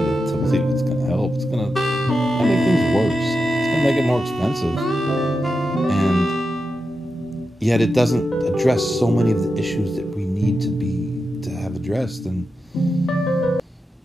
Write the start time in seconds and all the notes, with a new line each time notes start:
Already playing: D3 A3 E4 F4 A4 C5
0.40 C3 A#3 D4 D#4 B4
0.51 C5
1.76 G4
2.07 B2 B3 D4 A4
2.11 C#5
2.40 B2 B3 D4 E4 A4
2.44 D5
3.10 E4
4.10 F#4
4.73 D3 C4 E4 F4 D5
4.77 G4
5.07 D3 C4 F4 E5
5.11 C5
5.17 D5
5.44 F4
5.73 E3 B3 G4 F#5
5.77 C5
5.84 D5
7.74 E3 G3 D4
8.10 A4
8.32 B4
8.54 G4
8.76 F#4
9.08 E3 G3 D4
9.20 A4
10.42 B2 A3 D4
12.75 D3 F3 C4
13.09 D5
13.27 C5
13.43 B4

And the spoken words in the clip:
to, to believe it's going to help. It's going to might make things worse. It's going to make it more expensive. And yet it doesn't address so many of the issues that we need to be to have addressed and